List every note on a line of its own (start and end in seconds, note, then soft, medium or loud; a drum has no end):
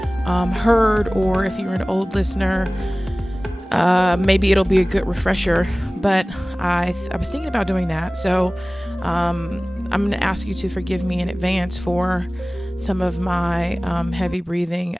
0.00 0.38 C2 medium
0.00 6.30 A#3 medium
0.00 6.31 F4 medium
0.00 0.43 G4 medium
0.00 6.33 G5 medium
0.00 0.55 G5 loud
0.00 kick loud
0.00 open hi-hat soft
0.00 shaker soft
0.18 djembe tone medium
0.18 djembe bass medium
0.18 shaker soft
0.29 djembe slap soft
0.44 1.43 G1 medium
0.44 0.55 A#3 medium
0.44 open hi-hat medium
0.44 djembe tone medium
0.44 shaker medium
0.55 1.10 F5 medium
0.55 cross-stick medium
0.55 open hi-hat soft
0.55 shaker soft
0.70 1.07 C4 medium
0.70 djembe slap medium
0.70 djembe bass medium
0.70 shaker soft
0.97 kick loud
0.97 open hi-hat medium
0.97 shaker medium
1.08 1.34 G3 medium
1.08 1.61 E5 medium
1.08 open hi-hat soft
1.08 shaker medium
1.22 djembe slap medium
1.22 djembe tone medium
1.22 shaker soft
1.34 1.48 A#3 medium
1.34 kick medium
1.34 cross-stick medium
1.49 1.60 A#3 medium
1.49 open hi-hat medium
1.49 djembe slap soft
1.49 shaker medium
1.61 1.69 C4 medium
1.61 1.99 F5 medium
1.61 open hi-hat soft
1.61 shaker medium
1.76 kick loud
1.76 shaker soft
1.88 2.13 G3 medium
2.02 open hi-hat medium
2.02 shaker medium
2.13 2.49 C2 medium
2.13 2.27 C4 medium
2.13 kick loud
2.13 open hi-hat soft
2.13 shaker soft
2.28 2.39 C4 medium
2.28 djembe bass medium
2.28 shaker soft
2.40 2.54 C4 medium
2.40 djembe slap medium
2.54 3.54 G1 medium
2.54 2.66 C5 medium
2.54 open hi-hat soft
2.54 djembe tone medium
2.54 shaker medium
2.66 2.75 G3 medium
2.66 cross-stick medium
2.66 open hi-hat soft
2.66 shaker soft
2.80 2.92 G4 medium
2.80 djembe slap medium
2.80 djembe bass medium
2.80 shaker soft
3.07 3.18 F4 medium
3.07 kick medium
3.07 open hi-hat medium
3.07 shaker medium
3.19 kick medium
3.19 open hi-hat soft
3.19 shaker soft
3.34 djembe tone medium
3.34 shaker soft
3.45 3.59 C4 medium
3.45 kick loud
3.45 cross-stick medium
3.58 open hi-hat medium
3.58 djembe tone medium
3.58 shaker medium
3.71 open hi-hat soft
3.71 shaker medium
3.87 shaker soft
3.97 4.11 C5 medium
3.97 djembe tone medium
4.12 4.63 G4 medium
4.12 open hi-hat medium
4.12 djembe bass medium
4.12 shaker medium
4.24 4.59 C2 loud
4.24 kick loud
4.24 open hi-hat soft
4.24 shaker soft
4.39 djembe tone medium
4.39 djembe bass medium
4.39 shaker soft
4.50 djembe slap medium
4.65 5.57 G1 medium
4.65 4.76 A#3 medium
4.65 open hi-hat medium
4.65 djembe tone medium
4.65 shaker medium
4.77 cross-stick medium
4.77 open hi-hat soft
4.77 shaker medium
4.91 5.28 C4 medium
4.91 djembe slap medium
4.91 djembe bass medium
4.91 shaker soft
5.17 kick loud
5.17 open hi-hat medium
5.17 shaker medium
5.29 5.54 G3 loud
5.29 open hi-hat soft
5.29 shaker medium
5.44 djembe slap medium
5.44 djembe tone medium
5.44 shaker soft
5.55 5.82 C2 medium
5.55 5.69 A#3 loud
5.55 kick medium
5.55 cross-stick medium
5.70 5.81 A#3 medium
5.70 open hi-hat medium
5.70 djembe slap soft
5.70 shaker medium
5.82 5.90 C4 medium
5.82 open hi-hat soft
5.82 shaker medium
5.96 6.07 D4 medium
5.96 shaker soft
6.08 6.33 G3 medium
6.23 open hi-hat medium
6.23 shaker medium
6.34 14.34 C2 medium
6.34 14.34 A#3 medium
6.34 6.47 C4 medium
6.34 14.34 F4 medium
6.34 7.15 C5 medium
6.34 10.52 C5 medium
6.34 shaker soft
6.49 6.59 C4 medium
6.49 shaker soft
6.60 6.74 C4 medium
6.75 6.86 C5 medium
6.75 shaker medium
6.86 6.95 G3 medium
6.86 shaker soft
7.01 7.12 G4 medium
7.01 shaker soft
7.13 7.41 E5 loud
7.27 7.39 F4 medium
7.27 shaker medium
7.39 7.92 F5 loud
7.39 shaker soft
7.55 shaker soft
7.65 7.80 C4 medium
7.82 shaker medium
7.92 8.47 E5 medium
7.92 shaker soft
8.07 shaker soft
8.18 8.32 C5 medium
8.33 8.84 G4 medium
8.33 shaker medium
8.45 9.00 D5 loud
8.45 shaker soft
8.61 shaker soft
8.85 8.97 A#3 medium
8.85 shaker medium
8.98 10.30 C5 medium
8.98 shaker soft
9.12 9.49 C4 medium
9.12 shaker soft
9.39 shaker medium
9.50 9.75 G3 medium
9.50 shaker soft
9.66 shaker soft
9.76 9.90 A#3 medium
9.91 10.02 A#3 medium
9.91 shaker medium
10.03 10.11 C4 medium
10.03 shaker medium
10.17 10.28 D4 medium
10.17 shaker soft
10.29 10.54 G3 medium
10.45 shaker medium
10.55 10.69 C4 medium
10.55 14.34 A#4 medium
10.55 shaker soft
10.70 10.80 C4 medium
10.70 shaker soft
10.81 10.95 C4 medium
10.96 11.08 C5 medium
10.96 shaker medium
11.08 11.16 G3 medium
11.08 shaker soft
11.23 11.34 G4 medium
11.23 shaker soft
11.49 11.60 F4 medium
11.49 shaker medium
11.61 shaker medium
11.76 shaker soft
11.87 12.01 C4 medium
12.02 shaker medium
12.14 shaker medium
12.29 shaker soft
12.39 12.53 C5 medium
12.54 13.05 G4 medium
12.54 shaker medium
12.67 shaker medium
12.81 shaker soft
13.06 13.18 A#3 medium
13.06 shaker medium
13.19 shaker soft
13.33 13.70 C4 medium
13.33 shaker soft
13.60 shaker medium
13.71 13.96 G3 medium
13.71 shaker medium
13.87 shaker soft
13.97 14.11 A#3 medium
14.12 14.23 A#3 medium
14.12 shaker medium
14.24 14.32 C4 medium
14.24 14.34 C5 medium
14.24 shaker medium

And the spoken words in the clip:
um, heard, or if you're an old listener, uh, maybe it'll be a good refresher. But I I was thinking about doing that, so um, I'm going to ask you to forgive me in advance for some of my um, heavy breathing.